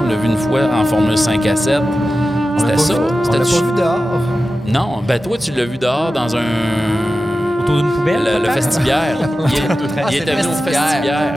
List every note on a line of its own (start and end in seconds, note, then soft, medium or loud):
0.00 6.67 G3 soft
0.09 1.74 D#4 loud
1.73 2.96 D4 loud
2.95 4.64 F4 medium
5.97 6.05 D#4 medium
6.04 6.14 F4 medium
6.13 6.87 D#4 medium
6.84 11.36 G3 soft
6.84 8.59 F4 medium
8.58 9.44 D#4 medium
9.42 10.00 D4 medium
10.26 10.70 C4 medium
10.69 11.36 D4 medium